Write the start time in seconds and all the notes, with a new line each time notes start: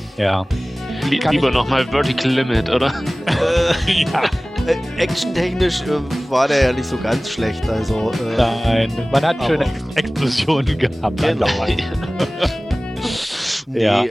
Already playing: B3 C#4 F#4 G4
0.51 B1 D3 A3 B3 F#4, kick, crash, tambourine
0.76 F#4, muted clean electric guitar stroke, closed hi-hat, tambourine
0.89 A1 A3
1.02 A4, snare, clap, closed hi-hat, tambourine
1.15 B3 B4
1.27 B1 A3, closed hi-hat, tambourine
1.36 A4
1.40 tambourine
1.53 B1 A4, muted clean electric guitar stroke, kick, closed hi-hat, tambourine
1.66 tambourine
1.70 F#4
1.78 F#3, closed hi-hat, tambourine
1.88 A3 E4
1.92 D2
2.04 B3, snare, clap, closed hi-hat, tambourine
2.17 tambourine
2.29 D4, muted clean electric guitar stroke, closed hi-hat, tambourine
2.42 A3
2.54 E2 E3 G#3 D4 E4, kick, closed hi-hat, tambourine
2.72 D4
2.80 muted clean electric guitar stroke, closed hi-hat, tambourine
2.93 D2 F#3
3.05 muted clean electric guitar stroke, snare, clap, closed hi-hat, tambourine
3.19 G#3
3.31 E2 F#3, closed hi-hat, tambourine
3.56 E2 G#4, muted clean electric guitar stroke, kick, closed hi-hat, tambourine
3.82 E3 F#4, kick, closed hi-hat, tambourine
3.95 F#2 F#3 E4
4.07 G#3 F#4, snare, clap, closed hi-hat, tambourine
4.21 muted clean electric guitar stroke, tambourine
4.32 F#4, kick, closed hi-hat, tambourine
4.45 G#3 G#4
4.58 B1 D3 A3 B3 B4, kick, closed hi-hat, tambourine
4.70 A4
4.83 D4, muted clean electric guitar stroke, closed hi-hat, tambourine
4.96 A1 A3
5.08 E4, snare, clap, closed hi-hat, tambourine
5.22 B3
5.34 B1 A3 D4, closed hi-hat, tambourine
5.47 F#4, tambourine
5.60 B1, muted clean electric guitar stroke, kick, closed hi-hat, tambourine
5.73 tambourine
5.85 F#3, closed hi-hat, tambourine
5.98 D2 A3
6.10 B3, snare, clap, closed hi-hat, tambourine
6.24 tambourine
6.36 muted clean electric guitar stroke, closed hi-hat, tambourine
6.49 A3
6.61 E2 E3 G#3 D4 F#4 G#4, kick, closed hi-hat, tambourine
6.86 muted clean electric guitar stroke, closed hi-hat, tambourine
6.99 D2 F#3
7.12 muted clean electric guitar stroke, snare, clap, closed hi-hat, tambourine
7.24 G#3
7.37 E2 E3 F#4, closed hi-hat, tambourine
7.50 tambourine
7.63 E2 G#4, muted clean electric guitar stroke, kick, closed hi-hat, tambourine
7.76 tambourine
7.81 F4
7.88 G#3, kick, closed hi-hat, tambourine
7.98 F#2 G#3 F#4
8.13 F#3 D4, snare, clap, closed hi-hat, tambourine
8.26 muted clean electric guitar stroke
8.31 E4
8.38 kick, open hi-hat, tambourine
8.47 G#3 F#4
8.64 B1 D3 A3 B3 D4, kick, closed hi-hat, tambourine
8.81 F4
8.89 muted clean electric guitar stroke, closed hi-hat, tambourine
8.98 E4
9.02 A1 A3, tambourine
9.15 F#4, muted clean electric guitar stroke, snare, clap, closed hi-hat, tambourine
9.28 B3
9.32 F4
9.40 B1 A3, closed hi-hat, tambourine
9.49 F#4
9.65 B1, muted clean electric guitar stroke, kick, closed hi-hat, tambourine
9.91 F#3, closed hi-hat, tambourine
10.04 D2 A3
10.16 B3, snare, clap, closed hi-hat, tambourine
10.41 muted clean electric guitar stroke, closed hi-hat, tambourine
10.54 A3
10.67 E2 D3 E3 F#3 G#3, kick, closed hi-hat, tambourine
10.92 muted clean electric guitar stroke, closed hi-hat, tambourine
11.05 D2 F#3
11.17 muted clean electric guitar stroke, snare, clap, closed hi-hat, tambourine
11.30 G#3
11.42 E2 F#3 G#4, closed hi-hat, tambourine
11.57 F#4
11.68 E2, muted clean electric guitar stroke, kick, closed hi-hat, tambourine
11.81 tambourine
11.94 E3, kick, closed hi-hat, tambourine
12.06 F#2 F#3 F4
12.19 G#3, snare, clap, closed hi-hat, tambourine
12.32 muted clean electric guitar stroke, tambourine
12.45 E4, kick, closed hi-hat, tambourine
12.58 G#3
12.71 B1 A3 B3 F#4, kick, closed hi-hat, tambourine
12.96 A4, muted clean electric guitar stroke, closed hi-hat, tambourine
13.08 A1 A3 B4, tambourine